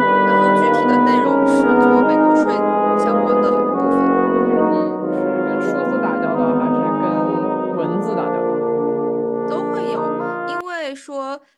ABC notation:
X:1
M:6/8
L:1/16
Q:3/8=46
K:Abdor
V:1 name="French horn section"
B6 A6 | c6 B6 | c6 c6 | B8- B2 z2 |]
V:2 name="Flugelhorn"
c6 B6 | A6 G4 z2 | F6 E6 | =D6 D3 E F2 |]
V:3 name="Trombone section"
=G,3 B, C2 D2 C2 E2 | A,3 B, C2 D2 C2 E2 | G,3 A, B,2 C2 A,2 G,2 | F,6 z6 |]
V:4 name="Trombone" clef=bass
E,6 E,6 | A,6 G,6 | E,6 E,6 | =D,8- D,2 z2 |]
V:5 name="Tuba" clef=bass
=G,,,6 A,,,6 | F,,,6 G,,,6 | A,,,12 | B,,,8- B,,,2 z2 |]